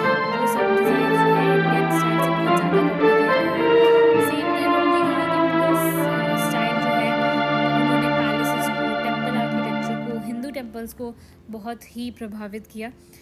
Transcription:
Already playing: D3 A3 D4 F4 A4 D5
0.03 A1 A3 C5 F5 C6
0.17 A5
0.31 A#4 F5 A#5
0.44 A4
0.57 D4 G4 D5 G5
0.71 A3
0.84 E2 E3 C#4 A4 A5
0.91 G4
0.98 E4 A4
1.12 C#4
1.26 G4
1.38 G4 A4 C#5 G5
1.53 C#5
1.66 E2 E4
1.80 A5
1.92 E4 E5 G5
2.06 A4
2.20 C#4 C#5
2.33 E4
2.46 F2 F3 D4 F4 F5
2.60 D4
2.73 F4 G4 G5
2.88 A4
3.00 A4 D5 A5
3.15 F5
3.28 G1 G2 E4 C5 C6
3.43 D3
3.56 D4 A#4 A#5
3.71 D3
3.85 A#4 D5
3.99 D5
4.13 A1 A2 D4 A4 A5
4.29 A3
4.43 D4 F4 F5
4.59 F4
4.74 D5
4.89 D5
5.03 A1 A2 C#4 E4 E5
5.20 E3
5.36 C#4
5.53 G4
5.70 A4 C#5
5.87 C#5
6.02 D2 D3 D4 D5 F5
6.10 D4
6.16 F4
6.23 A4
6.30 F5

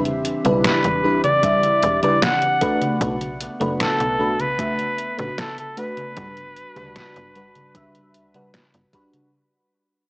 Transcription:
Already playing: E1 E3 C4 D4 G4
0.05 closed hi-hat, high conga
0.25 closed hi-hat
0.44 B1 G3 D4 E4 B4, closed hi-hat, high conga
0.64 B4, snare, closed hi-hat, high conga
0.84 E1, closed hi-hat, high conga
1.03 G3 D4 E4 B4
1.24 D5, closed hi-hat, high conga
1.43 G3 D4 E4 E5, kick, closed hi-hat, high conga
1.63 closed hi-hat, high conga
1.83 E1, closed hi-hat
2.02 D1 G3 D4 E4 B4 D5, closed hi-hat, high conga
2.22 F#5, snare, closed hi-hat, high conga
2.42 closed hi-hat, high conga
2.61 A3 B3 D4 F#4 B4, kick, closed hi-hat
2.81 closed hi-hat, high conga
3.01 B1 A3 D4 F#4 B4, kick, closed hi-hat, high conga
3.21 closed hi-hat, high conga
3.40 closed hi-hat
3.60 F#1 A3 D4 F#4 B4, closed hi-hat, high conga
3.80 A4, snare, closed hi-hat, high conga
4.00 B1, closed hi-hat, high conga
4.19 A3 D4 F#4 B4
4.40 B4, closed hi-hat, high conga
4.58 A3 D4 F#4 E5, kick, closed hi-hat, high conga
4.79 closed hi-hat, high conga
4.98 closed hi-hat
5.18 A1 A3 D4 F#4 B4, closed hi-hat, high conga
5.38 A4, snare, closed hi-hat, high conga
5.58 A4, closed hi-hat, high conga
5.77 A3 D4 F#4 B4, closed hi-hat
5.97 closed hi-hat, high conga
6.16 G1 G3 D4 F#4 B4, kick, closed hi-hat, high conga
6.37 closed hi-hat, high conga
6.56 closed hi-hat
6.76 D2 G3 D4 F#4 B4, closed hi-hat, high conga
6.96 snare, closed hi-hat, high conga
7.16 G1, closed hi-hat, high conga
7.35 G3 D4 F#4 B4, closed hi-hat
7.55 closed hi-hat, high conga
7.75 G3 D4 F#4 E5, kick, closed hi-hat, high conga
7.95 closed hi-hat, high conga
8.14 D2, closed hi-hat
8.34 B1 G3 D4 F#4 B4, closed hi-hat, high conga
8.54 snare, closed hi-hat, high conga
8.74 G1, closed hi-hat, high conga
8.93 G3 D4 F#4 B4, kick, closed hi-hat
9.13 closed hi-hat, high conga

